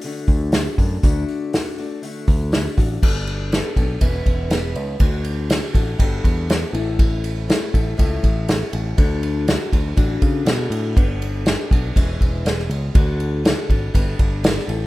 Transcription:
0.01 steel-string acoustic guitar D3 A3, open hi-hat
0.06 steel-string acoustic guitar D4 F#4
0.27 picked electric bass D2, kick, open hi-hat
0.52 steel-string acoustic guitar D3 A3 D4, snare, open hi-hat
0.56 steel-string acoustic guitar F#4
0.78 picked electric bass F#2, steel-string acoustic guitar A3 D4 F#4, kick, open hi-hat
1.03 picked electric bass D2, steel-string acoustic guitar D3 A3 D4 F#4, kick, open hi-hat
1.28 open hi-hat
1.53 steel-string acoustic guitar D3 A3 D4 F#4, snare, open hi-hat
1.78 steel-string acoustic guitar A3 D4 F#4, open hi-hat
2.02 steel-string acoustic guitar D3 A3 D4 F#4, open hi-hat
2.28 picked electric bass D2, kick, open hi-hat
2.52 steel-string acoustic guitar D3 A3 D4 F#4, snare, open hi-hat
2.77 picked electric bass A1, steel-string acoustic guitar A3 D4 F#4, kick, open hi-hat
3.02 picked electric bass G1, steel-string acoustic guitar G3 B3 D4 A4, kick, crash
3.27 ride
3.51 steel-string acoustic guitar G3 B3 D4 A4, snare, ride
3.76 picked electric bass B1, steel-string acoustic guitar B3 D4 A4, kick, ride
4.00 picked electric bass E1, steel-string acoustic guitar E2 E3 G#3 B3 C#4 B4, kick, ride
4.26 picked electric bass E1, kick, ride
4.50 steel-string acoustic guitar G#3 B3 C#4 B4, snare, ride
4.75 picked electric bass C#2, ride
5.00 picked electric bass D2, steel-string acoustic guitar D3 D4 F#4 A4, kick, ride
5.24 ride
5.50 steel-string acoustic guitar D3 D4 F#4 A4, snare, ride
5.73 picked electric bass A1, steel-string acoustic guitar D4 F#4 A4, kick, ride
5.98 picked electric bass G1, steel-string acoustic guitar G3 B3 D4 A4, kick, ride
6.24 picked electric bass E2, kick, ride
6.49 steel-string acoustic guitar G3 B3 D4 A4, snare, ride
6.73 picked electric bass A1, steel-string acoustic guitar A2 A3 C#4 E4 A4, ride
6.99 kick, ride
7.24 ride
7.48 steel-string acoustic guitar A3 C#4 E4 A4, snare, ride
7.72 picked electric bass A1, steel-string acoustic guitar C#4 E4 A4, kick, ride
7.97 picked electric bass C#2, steel-string acoustic guitar A2 A3 C#4 E4 A4, kick, ride
8.23 picked electric bass A1, kick, ride
8.48 steel-string acoustic guitar A3 C#4 E4 A4, snare, ride
8.73 picked electric bass A1, ride
8.97 picked electric bass D2, steel-string acoustic guitar D3 D4 F#4 A4, kick, ride
9.23 ride
9.48 steel-string acoustic guitar D3 D4 F#4 A4, snare, ride
9.73 picked electric bass D2, steel-string acoustic guitar D4 F#4 A4, kick, ride
9.96 picked electric bass A1, steel-string acoustic guitar D3 D4 F#4 A4, kick, ride
10.22 picked electric bass C#3, kick, ride
10.45 picked electric bass B2, steel-string acoustic guitar D3 D4 F#4 A4, snare, ride
10.70 picked electric bass A2, ride
10.96 picked electric bass G1, steel-string acoustic guitar G3 B3 D4 A4, kick, ride
11.22 ride
11.46 steel-string acoustic guitar G3 B3 D4 A4, snare, ride
11.71 picked electric bass B1, steel-string acoustic guitar B3 D4 A4, kick, ride
11.96 picked electric bass E1, steel-string acoustic guitar E2 E3 G#3 B3 C#4 G#4, kick, ride
12.21 picked electric bass E1, kick, ride
12.44 steel-string acoustic guitar G#3 B3 C#4 G#4, snare, ride
12.59 snare
12.69 picked electric bass C#2, ride
12.94 picked electric bass D2, steel-string acoustic guitar D3 D4 F#4 A4, kick, ride
13.20 ride
13.44 steel-string acoustic guitar D3 D4 F#4 A4, snare, ride
13.69 picked electric bass G#1, steel-string acoustic guitar D4 F#4 A4, kick, ride
13.94 picked electric bass G1, steel-string acoustic guitar G3 B3 D4 A4, kick, ride
14.19 picked electric bass G1, kick, ride
14.43 steel-string acoustic guitar G3 B3 D4 A4, snare, ride
14.58 snare
14.67 picked electric bass A1, steel-string acoustic guitar C#4 E4 A4, ride

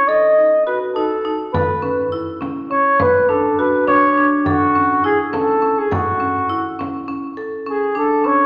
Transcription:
0.08 marimba A4, flugelhorn D#5
0.38 marimba D#4
0.66 marimba F#4, flugelhorn B4
0.94 marimba D#4, flugelhorn A4
1.25 marimba D#4
1.53 marimba A4, flugelhorn B4, frame drum
1.82 marimba C#4, flugelhorn B4, frame drum
2.12 marimba E4
2.41 marimba C#4, frame drum
2.71 marimba C#4, flugelhorn C#5
3.00 marimba B4, flugelhorn B4, frame drum
3.29 marimba D4, flugelhorn A4, frame drum
3.59 marimba F#4, flugelhorn B4
3.88 marimba D4, flugelhorn C#5, frame drum
4.17 marimba D4
4.46 flugelhorn F#4, marimba A4, frame drum
4.75 marimba C#4, frame drum
5.04 marimba E4, flugelhorn G#4
5.33 marimba C#4, flugelhorn A4, frame drum
5.62 marimba C#4
5.78 flugelhorn G#4
5.91 flugelhorn F#4, marimba A4, frame drum
6.20 marimba C#4, frame drum
6.49 marimba E4, frame drum
6.79 marimba C#4, frame drum
7.08 marimba C#4, frame drum
7.37 marimba A4
7.67 marimba C#4, flugelhorn G#4
7.95 marimba D4, flugelhorn A4
8.24 marimba C#4, flugelhorn C#5

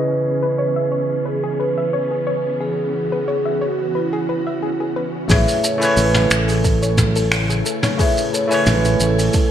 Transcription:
Already playing: tine electric piano C#3 C#4 E4 B4 D#5, string machine E3 B3 C#4 G#4, vibraphone B4
0.43 synth arpeggio sound B4
0.58 vibraphone B4, synth arpeggio sound C#5
0.76 synth arpeggio sound E5
0.92 synth arpeggio sound C#5
1.26 vibraphone G#4, synth arpeggio sound B4
1.44 synth arpeggio sound G#4
1.60 synth arpeggio sound B4, vibraphone B4
1.78 synth arpeggio sound E5
1.93 synth arpeggio sound C#5
2.11 synth arpeggio sound G#4
2.27 synth arpeggio sound C#5
2.60 string machine F#4, synth arpeggio sound G#4, vibraphone G#4
3.12 synth arpeggio sound B4
3.28 vibraphone G#4, synth arpeggio sound C#5
3.45 synth arpeggio sound E5
3.61 vibraphone F#4, synth arpeggio sound C#5
3.95 vibraphone E4, synth arpeggio sound B4
4.13 synth arpeggio sound G#4
4.29 synth arpeggio sound B4
4.47 synth arpeggio sound E5
4.63 synth arpeggio sound G#4
4.80 synth arpeggio sound G#4
4.96 synth arpeggio sound B4
5.28 fretless electric bass A1, string machine C#3 A3 E4 G#5, tine electric piano A3 E4 G#4 B4 C#5, synth arpeggio sound G#4, kick, mid tom, open hi-hat, shaker
5.32 vibraphone E5
5.48 open hi-hat, shaker
5.63 synth arpeggio sound A4, vibraphone C#5, shaker
5.78 tine electric piano A3 E4 G#5, synth arpeggio sound C#5, open hi-hat, shaker
5.83 tine electric piano B4 C#5
5.97 fretless electric bass A1, vibraphone B4, open hi-hat, shaker
6.14 synth arpeggio sound A4, mid tom, open hi-hat, shaker
6.31 fretless electric bass A1, vibraphone A4, finger snap, shaker
6.48 synth arpeggio sound G#4, open hi-hat, shaker
6.64 synth arpeggio sound A4, kick, open hi-hat, shaker
6.82 synth arpeggio sound C#5, shaker
6.98 kick, mid tom, shaker
7.15 synth arpeggio sound A4, open hi-hat, shaker
7.32 finger snap, open hi-hat, shaker
7.50 synth arpeggio sound G#4, shaker
7.66 synth arpeggio sound A4, shaker
7.83 synth arpeggio sound C#5, mid tom, open hi-hat, shaker
7.98 tine electric piano A3 E4 G#4 B4 C#5, synth arpeggio sound G#4, vibraphone E5, kick, open hi-hat, shaker
8.17 open hi-hat, shaker
8.34 synth arpeggio sound A4, vibraphone C#5, shaker
8.48 tine electric piano A3 E4 G#5, synth arpeggio sound C#5, shaker
8.52 tine electric piano B4 C#5, open hi-hat
8.67 fretless electric bass A1, vibraphone B4, mid tom, open hi-hat, shaker
8.85 synth arpeggio sound A4, open hi-hat, shaker
9.00 fretless electric bass A1, vibraphone A4, shaker
9.18 synth arpeggio sound G#4, open hi-hat, shaker
9.33 synth arpeggio sound A4, kick, open hi-hat, shaker

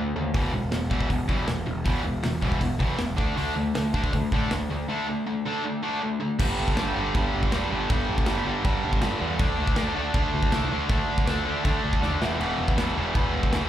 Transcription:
Already playing: picked electric bass D2, distorted electric guitar D3 A3
0.16 picked electric bass D#2, distorted electric guitar D3 A3
0.34 picked electric bass E1, distorted electric guitar E2 B2 E3, kick, open hi-hat
0.53 picked electric bass E1, distorted electric guitar E2 B2
0.72 picked electric bass E1, distorted electric guitar E2 B2, snare, open hi-hat
0.90 picked electric bass E1, distorted electric guitar E2 B2 E3, kick
1.01 kick
1.09 picked electric bass E1, distorted electric guitar E2 B2, kick, open hi-hat
1.28 picked electric bass B1, distorted electric guitar E2 B2 E3, kick
1.48 picked electric bass E1, distorted electric guitar E2 B2, snare, open hi-hat
1.66 picked electric bass E1, distorted electric guitar E2 B2
1.84 picked electric bass E1, distorted electric guitar E2 B2 E3, kick, open hi-hat
2.03 picked electric bass E1, distorted electric guitar E2 B2
2.23 picked electric bass E1, distorted electric guitar E2 B2, snare, open hi-hat
2.41 picked electric bass E1, distorted electric guitar E2 B2 E3, kick
2.52 kick
2.60 picked electric bass E1, distorted electric guitar E2 B2, kick, open hi-hat
2.79 picked electric bass B1, distorted electric guitar E2 B2 E3, kick
2.98 picked electric bass E1, distorted electric guitar E2 B2, snare, open hi-hat
3.17 picked electric bass D2, distorted electric guitar D3 A3 D4, kick
3.37 picked electric bass D2, distorted electric guitar D3 A3 D4, open hi-hat
3.56 picked electric bass D2, distorted electric guitar D3 A3
3.75 picked electric bass D2, distorted electric guitar D3 A3, snare, open hi-hat
3.94 picked electric bass D2, distorted electric guitar D3 A3 D4, kick
4.04 kick
4.13 picked electric bass D2, distorted electric guitar D3 A3, kick, open hi-hat
4.32 picked electric bass A2, distorted electric guitar D3 A3 D4, kick
4.51 picked electric bass D2, distorted electric guitar D3 A3, snare, open hi-hat
4.70 picked electric bass D2, distorted electric guitar D3 A3
4.88 distorted electric guitar D3 A3 D4
5.08 distorted electric guitar D3 A3
5.26 distorted electric guitar D3 A3
5.46 distorted electric guitar D3 A3 D4
5.65 distorted electric guitar D3 A3
5.83 distorted electric guitar D3 A3 D4
6.02 distorted electric guitar D3 A3
6.20 distorted electric guitar D3 A3
6.39 picked electric bass G1, distorted electric guitar G2 D3 G3, kick, crash
6.60 picked electric bass G1
6.68 kick
6.76 picked electric bass G1, distorted electric guitar G2 D3 G3, snare, crash
6.95 picked electric bass G1, distorted electric guitar G2 D3 G3
7.15 picked electric bass G1, distorted electric guitar G2 D3 G3, kick, crash
7.35 picked electric bass G1
7.43 kick
7.52 picked electric bass E1, distorted electric guitar G2 D3 G3, snare, crash
7.71 picked electric bass G1, distorted electric guitar G2 D3 G3
7.90 picked electric bass G1, distorted electric guitar G2 D3 G3, kick, crash
8.09 picked electric bass G1
8.18 kick
8.26 picked electric bass G1, distorted electric guitar G2 D3 G3, snare, crash
8.46 distorted electric guitar G2 D3 G3
8.64 distorted electric guitar G2 D3 G3, picked electric bass G2, kick, crash
8.84 picked electric bass G1
8.93 kick
9.01 picked electric bass G1, distorted electric guitar G2 D3 G3, snare, crash
9.20 picked electric bass E2, distorted electric guitar G2 D3 G3
9.39 picked electric bass D2, distorted electric guitar D3 A3 D4, kick, crash
9.58 picked electric bass D2
9.67 kick
9.76 picked electric bass D2, distorted electric guitar D3 A3 D4, snare, crash
9.95 picked electric bass D2, distorted electric guitar D3 A3 D4
10.14 picked electric bass D2, distorted electric guitar D3 A3 D4, kick, crash
10.34 picked electric bass D2
10.43 kick
10.52 picked electric bass C2, distorted electric guitar D3 A3 D4, snare, crash
10.71 picked electric bass D2, distorted electric guitar D3 A3 D4
10.89 picked electric bass D2, distorted electric guitar D3 A3 D4, kick, crash
11.09 picked electric bass D2
11.18 kick
11.26 picked electric bass D2, distorted electric guitar D3 A3 D4, snare, crash
11.45 distorted electric guitar D3 A3 D4
11.64 distorted electric guitar D3 A3 D4, picked electric bass D3, kick, crash
11.84 picked electric bass D2
11.93 kick
12.02 picked electric bass D#2, distorted electric guitar D3 A3 D4, snare
12.20 picked electric bass E1, distorted electric guitar E2 B2 E3, snare
12.39 picked electric bass E1, distorted electric guitar E2 B2 E3, crash
12.58 picked electric bass E1
12.68 kick
12.76 picked electric bass E1, distorted electric guitar E2 B2 E3, snare, crash
12.96 picked electric bass E1, distorted electric guitar E2 B2 E3
13.14 picked electric bass E1, distorted electric guitar E2 B2 E3, kick, crash
13.34 picked electric bass E1
13.43 kick
13.51 picked electric bass D2, distorted electric guitar E2 B2 E3, snare, crash

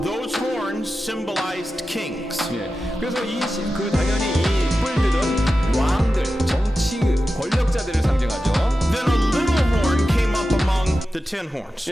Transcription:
Already playing: ambient pad F3 D4 C5 E5, fm electric piano D4 E4 F4 C5, riser
0.35 clap
1.37 clap
2.40 clap
3.17 clap
3.42 clap
3.93 analog synth bass A1, fm electric piano C4 G4 A4 B4, ambient pad C4 B4 G5, tenor saxophone C4, kick, tambourine, crash, downlifter, high conga
4.09 closed hi-hat
4.20 tenor saxophone D4, open hi-hat, tambourine, high bongo
4.35 analog synth bass E2, closed hi-hat, tambourine, high conga, low conga
4.45 tenor saxophone E4, kick, clap, tambourine
4.60 closed hi-hat, high bongo
4.71 analog synth bass A1, open hi-hat, tambourine, high conga
4.86 closed hi-hat, tambourine
4.96 fm electric piano C4 G4 A4 B4, tenor saxophone G4, kick, tambourine
5.12 closed hi-hat
5.22 fm electric piano C4 G4 A4 B4, tenor saxophone E4, open hi-hat, tambourine, high conga
5.37 analog synth bass A1, closed hi-hat, tambourine
5.48 kick, clap, tambourine
5.63 closed hi-hat, high conga
5.72 fm electric piano C4 G4 A4 B4, tenor saxophone D4, open hi-hat, tambourine
5.89 closed hi-hat, tambourine
5.99 analog synth bass A1, tenor saxophone C4, kick, tambourine, high conga
6.14 closed hi-hat
6.25 open hi-hat, tambourine
6.39 analog synth bass E2, fm electric piano C4 G4 A4 B4, closed hi-hat, tambourine, high conga, low conga
6.50 kick, clap, tambourine
6.65 closed hi-hat
6.76 analog synth bass A1, open hi-hat, tambourine, high conga
6.91 closed hi-hat, tambourine
7.01 fm electric piano C4 G4 A4 B4, kick, tambourine
7.17 closed hi-hat
7.27 open hi-hat, tambourine, high bongo, high conga
7.42 closed hi-hat, tambourine
7.53 kick, clap, tambourine
7.67 closed hi-hat, high conga
7.78 open hi-hat, tambourine
7.94 analog synth bass D2, closed hi-hat, tambourine
8.04 analog synth bass D2, ambient pad F3 E5, tenor saxophone C4, kick, tambourine, high conga
8.19 closed hi-hat
8.30 tenor saxophone D4, open hi-hat, tambourine, high bongo
8.45 analog synth bass A1, closed hi-hat, tambourine, high conga, low conga
8.55 tenor saxophone E4, kick, clap, tambourine
8.71 closed hi-hat, high bongo
8.81 analog synth bass D2, open hi-hat, tambourine, high conga
8.96 closed hi-hat, tambourine
9.06 fm electric piano C4 D4 E4 F4, tenor saxophone G4, kick, tambourine
9.22 closed hi-hat
9.32 fm electric piano C4 D4 F4 E5, tenor saxophone F4, open hi-hat, tambourine, high conga
9.47 analog synth bass D2, closed hi-hat, tambourine
9.58 kick, clap, tambourine
9.73 closed hi-hat, high conga
9.83 fm electric piano C4 D4 F4 E5, tenor saxophone G4, open hi-hat, tambourine
9.99 closed hi-hat, tambourine
10.09 analog synth bass D2, tenor saxophone F4, kick, tambourine, high conga
10.25 closed hi-hat
10.35 open hi-hat, tambourine
10.50 analog synth bass A1, fm electric piano C4 D4 E4 F4, closed hi-hat, tambourine, high conga, low conga
10.60 kick, clap, tambourine
10.75 closed hi-hat, high bongo
10.86 analog synth bass D2, open hi-hat, tambourine, high conga
11.01 closed hi-hat

